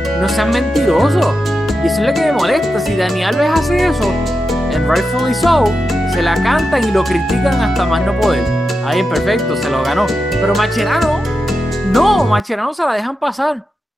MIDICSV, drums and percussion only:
0, 0, Header, 1, 2, 480
1, 0, Start_track
1, 0, Tempo, 466563
1, 296, Time_signature, 4, 2, 24, 8
1, 12757, End_track
2, 0, Start_track
2, 0, Title_t, "Drums"
2, 55, Note_on_c, 9, 70, 24
2, 158, Note_off_c, 9, 70, 0
2, 294, Note_on_c, 9, 60, 63
2, 298, Note_on_c, 9, 70, 65
2, 300, Note_on_c, 9, 75, 59
2, 397, Note_off_c, 9, 60, 0
2, 401, Note_off_c, 9, 70, 0
2, 403, Note_off_c, 9, 75, 0
2, 538, Note_on_c, 9, 70, 55
2, 641, Note_off_c, 9, 70, 0
2, 774, Note_on_c, 9, 60, 55
2, 778, Note_on_c, 9, 70, 62
2, 877, Note_off_c, 9, 60, 0
2, 881, Note_off_c, 9, 70, 0
2, 1013, Note_on_c, 9, 60, 33
2, 1023, Note_on_c, 9, 70, 24
2, 1116, Note_off_c, 9, 60, 0
2, 1126, Note_off_c, 9, 70, 0
2, 1257, Note_on_c, 9, 60, 68
2, 1257, Note_on_c, 9, 75, 61
2, 1258, Note_on_c, 9, 70, 69
2, 1360, Note_off_c, 9, 60, 0
2, 1360, Note_off_c, 9, 75, 0
2, 1361, Note_off_c, 9, 70, 0
2, 1497, Note_on_c, 9, 60, 31
2, 1499, Note_on_c, 9, 70, 57
2, 1600, Note_off_c, 9, 60, 0
2, 1602, Note_off_c, 9, 70, 0
2, 1734, Note_on_c, 9, 60, 66
2, 1734, Note_on_c, 9, 61, 74
2, 1738, Note_on_c, 9, 70, 67
2, 1837, Note_off_c, 9, 60, 0
2, 1837, Note_off_c, 9, 61, 0
2, 1841, Note_off_c, 9, 70, 0
2, 1981, Note_on_c, 9, 70, 26
2, 1984, Note_on_c, 9, 60, 32
2, 2084, Note_off_c, 9, 70, 0
2, 2086, Note_off_c, 9, 60, 0
2, 2220, Note_on_c, 9, 70, 67
2, 2221, Note_on_c, 9, 75, 57
2, 2222, Note_on_c, 9, 60, 58
2, 2323, Note_off_c, 9, 70, 0
2, 2324, Note_off_c, 9, 75, 0
2, 2325, Note_off_c, 9, 60, 0
2, 2462, Note_on_c, 9, 70, 63
2, 2565, Note_off_c, 9, 70, 0
2, 2705, Note_on_c, 9, 70, 60
2, 2706, Note_on_c, 9, 60, 56
2, 2808, Note_off_c, 9, 70, 0
2, 2809, Note_off_c, 9, 60, 0
2, 2942, Note_on_c, 9, 70, 26
2, 2946, Note_on_c, 9, 75, 64
2, 3045, Note_off_c, 9, 70, 0
2, 3049, Note_off_c, 9, 75, 0
2, 3181, Note_on_c, 9, 60, 64
2, 3184, Note_on_c, 9, 70, 69
2, 3283, Note_off_c, 9, 60, 0
2, 3287, Note_off_c, 9, 70, 0
2, 3661, Note_on_c, 9, 60, 59
2, 3661, Note_on_c, 9, 61, 77
2, 3665, Note_on_c, 9, 70, 70
2, 3665, Note_on_c, 9, 75, 53
2, 3764, Note_off_c, 9, 60, 0
2, 3764, Note_off_c, 9, 61, 0
2, 3768, Note_off_c, 9, 70, 0
2, 3768, Note_off_c, 9, 75, 0
2, 3906, Note_on_c, 9, 70, 26
2, 4008, Note_off_c, 9, 70, 0
2, 4141, Note_on_c, 9, 60, 63
2, 4144, Note_on_c, 9, 70, 68
2, 4144, Note_on_c, 9, 75, 61
2, 4244, Note_off_c, 9, 60, 0
2, 4247, Note_off_c, 9, 70, 0
2, 4247, Note_off_c, 9, 75, 0
2, 4384, Note_on_c, 9, 70, 59
2, 4487, Note_off_c, 9, 70, 0
2, 4622, Note_on_c, 9, 60, 53
2, 4622, Note_on_c, 9, 70, 57
2, 4724, Note_off_c, 9, 70, 0
2, 4725, Note_off_c, 9, 60, 0
2, 4859, Note_on_c, 9, 70, 25
2, 4866, Note_on_c, 9, 60, 31
2, 4962, Note_off_c, 9, 70, 0
2, 4969, Note_off_c, 9, 60, 0
2, 5098, Note_on_c, 9, 75, 61
2, 5104, Note_on_c, 9, 60, 65
2, 5104, Note_on_c, 9, 70, 66
2, 5200, Note_off_c, 9, 75, 0
2, 5207, Note_off_c, 9, 60, 0
2, 5207, Note_off_c, 9, 70, 0
2, 5345, Note_on_c, 9, 60, 30
2, 5448, Note_off_c, 9, 60, 0
2, 5583, Note_on_c, 9, 70, 67
2, 5587, Note_on_c, 9, 60, 60
2, 5587, Note_on_c, 9, 61, 78
2, 5686, Note_off_c, 9, 70, 0
2, 5689, Note_off_c, 9, 60, 0
2, 5689, Note_off_c, 9, 61, 0
2, 5825, Note_on_c, 9, 70, 28
2, 5830, Note_on_c, 9, 60, 34
2, 5928, Note_off_c, 9, 70, 0
2, 5933, Note_off_c, 9, 60, 0
2, 6060, Note_on_c, 9, 75, 58
2, 6061, Note_on_c, 9, 70, 62
2, 6067, Note_on_c, 9, 60, 67
2, 6163, Note_off_c, 9, 75, 0
2, 6164, Note_off_c, 9, 70, 0
2, 6170, Note_off_c, 9, 60, 0
2, 6541, Note_on_c, 9, 70, 60
2, 6544, Note_on_c, 9, 60, 57
2, 6644, Note_off_c, 9, 70, 0
2, 6647, Note_off_c, 9, 60, 0
2, 6783, Note_on_c, 9, 75, 69
2, 6784, Note_on_c, 9, 70, 26
2, 6885, Note_off_c, 9, 75, 0
2, 6887, Note_off_c, 9, 70, 0
2, 7021, Note_on_c, 9, 70, 69
2, 7027, Note_on_c, 9, 60, 71
2, 7124, Note_off_c, 9, 70, 0
2, 7130, Note_off_c, 9, 60, 0
2, 7260, Note_on_c, 9, 70, 60
2, 7363, Note_off_c, 9, 70, 0
2, 7499, Note_on_c, 9, 70, 69
2, 7502, Note_on_c, 9, 75, 57
2, 7505, Note_on_c, 9, 60, 64
2, 7505, Note_on_c, 9, 61, 75
2, 7601, Note_off_c, 9, 70, 0
2, 7605, Note_off_c, 9, 75, 0
2, 7608, Note_off_c, 9, 60, 0
2, 7608, Note_off_c, 9, 61, 0
2, 7746, Note_on_c, 9, 70, 28
2, 7849, Note_off_c, 9, 70, 0
2, 7980, Note_on_c, 9, 70, 66
2, 7983, Note_on_c, 9, 75, 65
2, 7984, Note_on_c, 9, 60, 64
2, 8083, Note_off_c, 9, 70, 0
2, 8086, Note_off_c, 9, 75, 0
2, 8087, Note_off_c, 9, 60, 0
2, 8459, Note_on_c, 9, 70, 58
2, 8469, Note_on_c, 9, 60, 63
2, 8562, Note_off_c, 9, 70, 0
2, 8572, Note_off_c, 9, 60, 0
2, 8699, Note_on_c, 9, 70, 25
2, 8706, Note_on_c, 9, 60, 31
2, 8801, Note_off_c, 9, 70, 0
2, 8809, Note_off_c, 9, 60, 0
2, 8941, Note_on_c, 9, 70, 72
2, 8943, Note_on_c, 9, 75, 65
2, 8950, Note_on_c, 9, 60, 67
2, 9044, Note_off_c, 9, 70, 0
2, 9046, Note_off_c, 9, 75, 0
2, 9053, Note_off_c, 9, 60, 0
2, 9187, Note_on_c, 9, 60, 32
2, 9290, Note_off_c, 9, 60, 0
2, 9416, Note_on_c, 9, 70, 73
2, 9427, Note_on_c, 9, 60, 60
2, 9427, Note_on_c, 9, 61, 77
2, 9519, Note_off_c, 9, 70, 0
2, 9530, Note_off_c, 9, 60, 0
2, 9530, Note_off_c, 9, 61, 0
2, 9656, Note_on_c, 9, 70, 29
2, 9664, Note_on_c, 9, 60, 35
2, 9759, Note_off_c, 9, 70, 0
2, 9767, Note_off_c, 9, 60, 0
2, 9895, Note_on_c, 9, 70, 66
2, 9902, Note_on_c, 9, 75, 58
2, 9904, Note_on_c, 9, 60, 64
2, 9998, Note_off_c, 9, 70, 0
2, 10005, Note_off_c, 9, 75, 0
2, 10007, Note_off_c, 9, 60, 0
2, 10370, Note_on_c, 9, 70, 63
2, 10380, Note_on_c, 9, 60, 54
2, 10473, Note_off_c, 9, 70, 0
2, 10483, Note_off_c, 9, 60, 0
2, 10612, Note_on_c, 9, 70, 27
2, 10620, Note_on_c, 9, 75, 66
2, 10715, Note_off_c, 9, 70, 0
2, 10723, Note_off_c, 9, 75, 0
2, 10855, Note_on_c, 9, 60, 68
2, 10855, Note_on_c, 9, 70, 67
2, 10958, Note_off_c, 9, 60, 0
2, 10958, Note_off_c, 9, 70, 0
2, 11332, Note_on_c, 9, 70, 68
2, 11337, Note_on_c, 9, 75, 55
2, 11341, Note_on_c, 9, 60, 64
2, 11341, Note_on_c, 9, 61, 77
2, 11435, Note_off_c, 9, 70, 0
2, 11440, Note_off_c, 9, 75, 0
2, 11443, Note_off_c, 9, 60, 0
2, 11443, Note_off_c, 9, 61, 0
2, 11569, Note_on_c, 9, 70, 27
2, 11672, Note_off_c, 9, 70, 0
2, 11812, Note_on_c, 9, 70, 67
2, 11816, Note_on_c, 9, 60, 67
2, 11818, Note_on_c, 9, 75, 63
2, 11915, Note_off_c, 9, 70, 0
2, 11918, Note_off_c, 9, 60, 0
2, 11921, Note_off_c, 9, 75, 0
2, 12056, Note_on_c, 9, 70, 59
2, 12159, Note_off_c, 9, 70, 0
2, 12291, Note_on_c, 9, 60, 56
2, 12297, Note_on_c, 9, 70, 60
2, 12393, Note_off_c, 9, 60, 0
2, 12400, Note_off_c, 9, 70, 0
2, 12535, Note_on_c, 9, 60, 31
2, 12536, Note_on_c, 9, 70, 26
2, 12638, Note_off_c, 9, 60, 0
2, 12639, Note_off_c, 9, 70, 0
2, 12757, End_track
0, 0, End_of_file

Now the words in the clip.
No seas mentiroso. Y eso es lo que me molesta. Si Dani Alves hace eso, en Rightfully So, se la cantan y lo critican hasta más no poder. Ahí en perfecto, se lo ganó. Pero Macherano, no, Macherano se la dejan pasar.